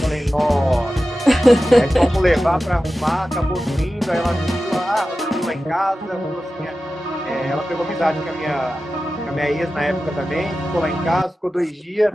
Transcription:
<<
  \new Staff \with { instrumentName = "String section" } { \time 4/4 \key ees \minor \tempo 4 = 128 r8. <f' ges' ees''>2.~ <f' ges' ees''>16~ | <f' ges' ees''>8. <f' ges' des''>16 r2. | r8. <f' ges' ees''>4.~ <f' ges' ees''>16 <f' ges' des''>16 <f' ges' des''>16 r4 | <ees' f' ges' des''>1~ |
<ees' f' ges' des''>1 | <ees' f' ges' des''>1 | }
  \new Staff \with { instrumentName = "Analog synth pad" } { \time 4/4 \key ees \minor r1 | r1 | r1 | <ees ges des' f''>1~ |
<ees ges des' f''>1~ | <ees ges des' f''>1 | }
  \new Staff \with { instrumentName = "Tonewheel organ" } { \clef bass \time 4/4 \key ees \minor ees16 r8 aes16 ges16 ees16 r8 ees16 r8. ees'8 bes16 des16 | ees16 r8 aes16 ges16 ees16 r8 ees16 r8. ees'8 bes16 des16 | ees16 r8 aes16 ges16 ees16 r8 ees16 r8. ees'8 bes16 des16 | ees16 r8 aes16 ges16 ees16 r8 ees16 r8. ees'8 bes16 des16 |
ees16 r8 aes16 ges16 ees16 r8 ees16 r8. ees'8 bes16 des16 | ees16 r8 aes16 ges16 ees16 r8 ees16 r8. ees'8 bes16 des16 | }
  \new Staff \with { instrumentName = "Upright bass" } { \clef bass \time 4/4 \key ees \minor ees,8. r16 f,8 r4 r16 ees,4 r16 | ees,1~ | ees,8. r16 f,8 r2 r8 | r1 |
r1 | r1 | }
  \new DrumStaff \with { instrumentName = "Drums" } \drummode { \time 4/4 <hh bd>8 <hh bd>16 sn16 <hh sn>8 <hh bd>8 <hh bd>8 hh8 <hh sn>32 <hh sn>32 <hh sn>32 <hh sn>32 <hh sn>8 | <hh bd>8 <hh bd>16 bd16 <hh sn>8 <hh sn>16 bd16 hho16 sn16 <hh sn>8 <hh sn>16 bd16 hho16 sn16 | <hh bd>8 <hh sn>16 sn16 <hh sn>8 <hh sn>8 <hh sn>8 hh8 hh16 sn16 <hh sn>8 | r4 r4 r4 r4 |
r4 r4 r4 r4 | r4 r4 r4 r4 | }
>>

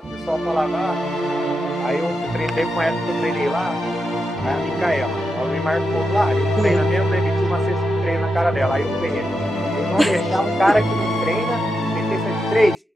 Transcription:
<<
  \new Staff \with { instrumentName = "Violin section" } { \time 4/4 \key d \minor \tempo 4 = 57 d''8 e''4 f''8 bes''8. a''16 g''8 f''8 | e''8. d''16 e''2~ e''8 r8 | d''8 e''4 eis''8 cis'''8. bes''16 a''8 g''8 | }
  \new Staff \with { instrumentName = "Violin section" } { \time 4/4 \key d \minor <f' a'>2 <f' bes'>2 | <g' bes'>4 <g' bes'>2. | <d' b'>2 <e' a'>4 <e' a'>4 | }
  \new Staff \with { instrumentName = "Viola section" } { \clef bass \time 4/4 \key d \minor <f d'>2 <f d'>2 | <e e'>4 <e e'>2. | <eis b>2 <e cis'>4 <e cis'>4 | }
  \new Staff \with { instrumentName = "Cello section" } { \clef bass \time 4/4 \key d \minor d2 bes,2 | g,1 | gis,2 a,2 | }
  \new Staff \with { instrumentName = "Double bass section" } { \clef bass \time 4/4 \key d \minor d,4 r4 bes,,4 r4 | g,,4 r2. | gis,,4 r4 a,,4 r4 | }
>>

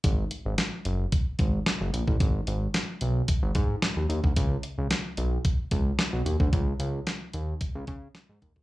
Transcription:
<<
  \new Staff \with { instrumentName = "Analog synth bass" } { \clef bass \time 4/4 \key gis \minor \tempo 4 = 111 gis,,8 r16 gis,,16 r8 fis,,8 r8 gis,,8 r16 fis,,16 ais,,16 a,,16 | gis,,8 gis,,8 r8 b,,8 r16 gis,,16 gis,8 r16 dis,16 dis,16 d,16 | cis,8 r16 cis,16 r8 b,,8 r8 cis,8 r16 b,,16 dis,16 d,16 | cis,8 cis,8 r8 dis,8 r16 cis,16 cis8 r16 gis,16 dis,16 d,16 | }
  \new DrumStaff \with { instrumentName = "Drums" } \drummode { \time 4/4 <hh bd>8 hh8 <hh sn>8 hh8 <hh bd>8 <hh bd>8 <hh sn>8 hh16 bd16 | <hh bd>8 hh8 <hh sn>8 hh8 <hh bd>8 <hh bd>8 <hh sn>8 hh16 bd16 | <hh bd>8 hh8 <hh sn>8 hh8 <hh bd>8 <hh bd>8 <hh sn>8 hh16 bd16 | <hh bd>8 hh8 <hh sn>8 hh8 <hh bd>8 <hh bd>8 <hh sn>8 <hh bd>16 bd16 | }
>>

